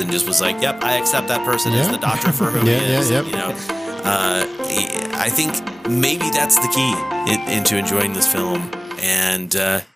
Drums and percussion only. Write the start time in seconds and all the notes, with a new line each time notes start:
0.09 high bongo, high conga, high timbale, long guiro
0.27 high bongo, high conga, high timbale
0.45 high bongo, high conga, high timbale, short guiro
0.64 short guiro
0.81 high bongo, high conga, high timbale, long guiro
0.99 high bongo, high conga
1.17 high bongo, low bongo, high conga, high timbale, short guiro
1.35 high bongo, high conga, high timbale, short guiro
1.53 high bongo, high conga, high timbale, long guiro
1.71 high bongo, high conga
1.89 high bongo, high conga, high timbale, short guiro
2.08 high conga, short guiro
2.25 high bongo, high conga, high timbale, long guiro
2.43 high bongo, high conga
2.61 high bongo, low bongo, high conga, high timbale, low timbale, short guiro
2.79 high bongo, high conga, high timbale, short guiro
2.97 high bongo, high conga, high timbale, long guiro
3.15 high bongo, high conga, high timbale
3.33 high bongo, high conga, high timbale, short guiro
3.51 short guiro
3.69 high bongo, high conga, high timbale, long guiro
3.87 high bongo, high conga
4.05 high bongo, low bongo, high conga, high timbale, low timbale, short guiro
4.23 high bongo, high conga, high timbale, short guiro
4.41 high bongo, high conga, high timbale, long guiro
4.59 high bongo, high conga
4.77 high bongo, high conga, high timbale, short guiro
4.95 high conga, short guiro
5.13 high bongo, high conga, high timbale, long guiro
5.31 high bongo, high conga
5.49 high bongo, low bongo, high conga, high timbale, low timbale, short guiro
5.67 high bongo, high conga, high timbale, short guiro
5.85 high bongo, high conga, high timbale, long guiro
6.03 high bongo, high conga, high timbale
6.21 high bongo, high conga, high timbale, short guiro, claves
6.39 short guiro
6.57 high bongo, high conga, high timbale, long guiro, claves
6.75 high bongo, high conga
6.93 high bongo, low bongo, high conga, high timbale, low timbale, short guiro
7.11 high bongo, high conga, high timbale, short guiro
7.29 high bongo, high conga, high timbale, long guiro, claves
7.47 high bongo, high conga
7.65 high bongo, high conga, high timbale, short guiro
7.83 high conga, short guiro
8.01 high bongo, high conga, high timbale, long guiro, claves
8.19 high bongo, high conga
8.37 high bongo, low bongo, high conga, high timbale, low timbale, short guiro
8.55 high bongo, high conga, high timbale, short guiro, claves
8.73 high bongo, high conga, high timbale, long guiro
8.91 high bongo, high conga, high timbale